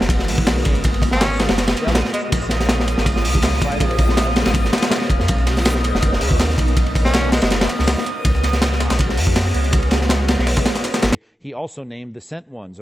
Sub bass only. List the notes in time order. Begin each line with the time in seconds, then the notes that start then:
0.01 F#1
0.29 B1
0.66 G#1
1.50 F#1
1.87 A#1
2.32 A#1
2.98 G#1
3.25 C#2
3.62 A#1
4.46 G#1
5.10 F1
5.20 F2
5.29 B1
5.94 F#1
6.21 D#2
6.58 B1
7.42 F#1
7.79 C#2
8.25 C#2
8.90 B1
9.17 F#2
9.54 C#2
10.38 B1
11.03 G#1